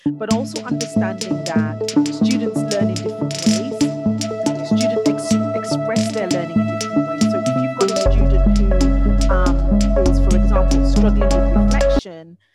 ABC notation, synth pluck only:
X:1
M:4/4
L:1/16
Q:"Swing 16ths" 1/4=120
K:Dlyd
V:1 name="Synth pluck"
D z A, z A D z A, z A D z A, z A D | z A, z A D z A, z A D z A, z A D z | A, z A D z A, z A D z A, z A D z A, | z A D z A, z A D z A, z =C C z =G d |
c C z G, z c C z G, z c C z G, z c | C z G, z c C z G, z c C z G, z c z |]